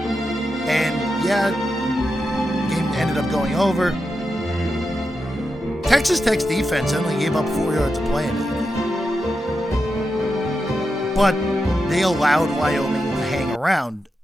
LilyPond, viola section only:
\new Staff \with { instrumentName = "Viola section" } { \clef bass \time 4/4 \key d \phrygian \tempo 4 = 124 << { bes'1 | g'1 | a'2.~ a'8 r8 | r2 g4 f4 |
bes2 g4 f4 | a4 g2 g4~ | g4 f4 a4 g4 | } \\ { c'1~ | c'1 | c'2.~ c'8 r8 | r1 |
r1 | r1 | r1 | } >> }